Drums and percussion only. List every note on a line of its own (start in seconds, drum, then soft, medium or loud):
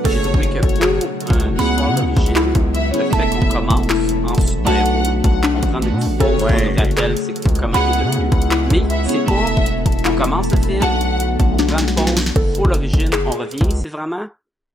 0.05 kick loud
0.05 closed hi-hat medium
0.05 crash loud
0.24 closed hi-hat medium
0.34 kick loud
0.43 closed hi-hat medium
0.63 kick loud
0.63 closed hi-hat medium
0.63 open hi-hat medium
0.69 closed hi-hat medium
0.76 closed hi-hat soft
0.82 clap loud
0.82 closed hi-hat medium
1.01 closed hi-hat medium
1.20 closed hi-hat medium
1.27 kick loud
1.27 closed hi-hat medium
1.33 closed hi-hat medium
1.40 closed hi-hat medium
1.59 closed hi-hat medium
1.78 closed hi-hat medium
1.97 closed hi-hat loud
2.17 kick loud
2.17 closed hi-hat soft
2.26 closed hi-hat medium
2.35 clap loud
2.35 closed hi-hat medium
2.55 kick medium
2.55 closed hi-hat medium
2.75 closed hi-hat medium
2.94 closed hi-hat medium
3.13 kick loud
3.13 closed hi-hat medium
3.32 closed hi-hat medium
3.42 kick medium
3.51 closed hi-hat medium
3.70 kick loud
3.70 closed hi-hat medium
3.70 open hi-hat medium
3.77 closed hi-hat medium
3.83 closed hi-hat soft
3.89 clap loud
3.89 closed hi-hat medium
4.09 closed hi-hat medium
4.28 closed hi-hat medium
4.35 kick loud
4.35 closed hi-hat medium
4.41 closed hi-hat medium
4.48 closed hi-hat medium
4.67 closed hi-hat medium
4.86 closed hi-hat medium
5.05 closed hi-hat medium
5.24 kick loud
5.24 closed hi-hat medium
5.43 clap loud
5.43 closed hi-hat medium
5.63 kick medium
5.63 closed hi-hat medium
5.82 closed hi-hat medium
6.01 open hi-hat medium
6.20 kick loud
6.20 closed hi-hat medium
6.39 closed hi-hat medium
6.49 kick loud
6.59 closed hi-hat medium
6.78 kick loud
6.78 closed hi-hat medium
6.78 open hi-hat medium
6.85 closed hi-hat medium
6.91 closed hi-hat soft
6.97 clap loud
6.97 closed hi-hat medium
7.17 closed hi-hat medium
7.36 closed hi-hat medium
7.42 kick loud
7.42 closed hi-hat medium
7.49 closed hi-hat medium
7.55 closed hi-hat medium
7.74 closed hi-hat medium
7.93 closed hi-hat medium
8.12 closed hi-hat medium
8.32 kick loud
8.32 closed hi-hat soft
8.42 closed hi-hat medium
8.51 clap loud
8.51 closed hi-hat medium
8.70 kick medium
8.70 closed hi-hat medium
8.90 closed hi-hat medium
9.09 closed hi-hat medium
9.28 kick loud
9.28 closed hi-hat medium
9.47 closed hi-hat medium
9.57 kick loud
9.66 closed hi-hat medium
9.86 kick loud
9.86 closed hi-hat medium
9.86 open hi-hat medium
9.92 closed hi-hat medium
9.99 closed hi-hat soft
10.05 clap loud
10.05 closed hi-hat medium
10.24 closed hi-hat medium
10.44 closed hi-hat medium
10.50 kick loud
10.50 closed hi-hat medium
10.56 closed hi-hat medium
10.63 closed hi-hat medium
10.82 closed hi-hat medium
11.01 closed hi-hat medium
11.20 closed hi-hat loud
11.40 kick loud
11.40 closed hi-hat medium
11.59 snare medium
11.59 closed hi-hat medium
11.69 snare medium
11.78 snare medium
11.78 closed hi-hat medium
11.88 snare medium
11.97 snare medium
11.97 closed hi-hat medium
12.07 snare medium
12.17 snare loud
12.17 open hi-hat medium
12.26 snare loud
12.36 kick loud
12.36 closed hi-hat medium
12.55 closed hi-hat medium
12.65 kick loud
12.74 closed hi-hat medium
12.93 kick loud
12.93 closed hi-hat medium
12.93 open hi-hat medium
13.00 closed hi-hat medium
13.06 closed hi-hat soft
13.12 clap loud
13.12 closed hi-hat medium
13.32 closed hi-hat medium
13.51 closed hi-hat medium
13.58 kick medium
13.58 closed hi-hat medium
13.64 closed hi-hat medium
13.71 closed hi-hat medium